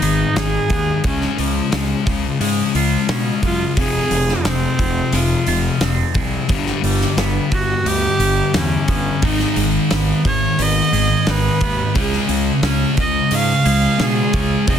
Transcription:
Already playing: G#3 B3 D#4
0.02 G#1 G#2 D#3 G#4, open hi-hat
0.36 G#1 G#2 D#3 D#4 G#4, snare, open hi-hat
0.70 D#2 G#2 D#3 B3, kick, open hi-hat
1.03 C#2 C#3 G#3 C#4, kick, open hi-hat
1.22 snare
1.38 C#2 C#3 F3 G#3, open hi-hat
1.72 C#2 C#3 G#3, snare, open hi-hat
2.06 C#2 C#3 F3 G#3, kick, open hi-hat
2.40 G#2 C#3 G#3, open hi-hat
2.75 C#2 C#3 G#3 F4, open hi-hat
3.09 B2 C#3 G#3 C#4, snare, open hi-hat
3.42 F#2 C#3 G#3 F4, kick, open hi-hat
3.77 F1 F2 C3 F3 G#4, kick, open hi-hat
4.10 F1 F2 C3 F3, open hi-hat
4.29 snare
4.45 F1 F2 C3 G#3 C4, snare, open hi-hat
4.78 F1 F2 C3 F3, kick, open hi-hat
5.13 F1 F2 C3 G#3 F4, open hi-hat
5.47 F1 F2 C3 F4, open hi-hat
5.80 F1 F2 C3 C4, snare, open hi-hat
6.14 C2 F2 C3 G#3, kick, open hi-hat
6.48 G1 G2 D3 G3, kick, open hi-hat
6.67 snare
6.83 G1 G2 D3 G3, open hi-hat
7.01 snare
7.17 G1 G2 D3 B3, snare, open hi-hat
7.51 G1 G2 D3 G3 F#4, kick, open hi-hat
7.85 D2 G2 D3 B3 G4, open hi-hat
8.19 G1 G2 D3 G4, open hi-hat
8.53 E2 G2 D3 C#4, snare, open hi-hat
8.87 G1 G2 D3 B3, kick, open hi-hat
9.22 G#1 G#2 D#3 G#3 D#4, kick, open hi-hat
9.40 snare
9.56 G#1 G#2 D#3 G#3, open hi-hat
9.90 G#1 G#2 D#3 B3, snare, open hi-hat
10.25 G#1 G#2 D#3 G#3 C#5, kick, open hi-hat
10.58 G#1 G#2 D#3 B3, open hi-hat
10.62 D#5
10.92 G#1 G#2 D#3 G#4, open hi-hat
11.27 G#1 G#2 D#3 D#4 B4, snare, open hi-hat
11.61 D#2 G#2 D#3 B3, kick, open hi-hat
11.94 C#2 C#3 G#3 C#4 G#4, kick, open hi-hat
12.13 snare
12.29 C#2 C#3 G#3, open hi-hat
12.62 C#2 C#3 G#3 C#4, snare, open hi-hat
12.97 C#2 C#3 G#3 D#5, kick, open hi-hat
13.31 G#2 C#3 G#3 C#4 F5, open hi-hat
13.65 C#2 C#3 G#3 G#4, open hi-hat
13.99 B2 C#3 G#3 F4 G#4, snare, open hi-hat
14.33 C#2 C#3 G#3 C#4, kick, open hi-hat
14.67 F1 F2 C3 F3 D#5, kick, open hi-hat

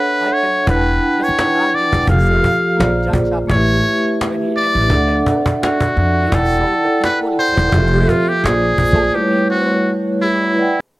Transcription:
Already playing: D4 A4 B4 C#5 E5 F#5
0.33 C#5
0.67 E1 D4 E4 B4, cajon bass
0.72 F#5 G5 A5
1.03 cajon slap
1.22 C#5, cajon slap
1.39 cajon slap
1.74 D5, cajon slap
1.93 E1, cajon bass
2.06 F1 F3 F4 G4 A4 F5, cajon bass
2.10 F5
2.44 cajon bass
2.77 A#1 A#3 F4 G#4 C5, cajon slap
2.81 D5
3.13 A#1, cajon bass
3.47 A1 A3 E4 C#5, cajon bass
3.52 G4 B4
3.56 E5
3.85 cajon slap
4.04 cajon slap
4.21 cajon slap
4.57 D5, cajon slap
4.75 A1
4.87 D2 D4 A4, cajon bass
4.91 D5 E5
4.95 F#5
5.26 cajon bass
5.46 cajon bass
5.63 F#4, cajon slap
5.80 cajon bass
5.96 F2, cajon slap
6.27 E4 A4 D5
6.32 E1 A4 F#5 G5 A5, cajon bass
6.67 cajon slap
6.87 cajon slap
7.04 B4, cajon slap
7.39 C5, cajon slap
7.57 E1, cajon bass
7.72 F1 F3 F4 G4 A4, cajon bass
7.76 E5
8.09 F4, cajon bass
8.29 G4
8.43 A#1 A#3 F4 G#4 C5 D5, cajon slap
8.78 A#1, cajon bass
9.12 A3 E4 G4
9.16 G3 B4
9.21 C#5
9.50 F#4
10.21 E4
10.53 E4 B4
10.57 D5 F#5
10.61 G5

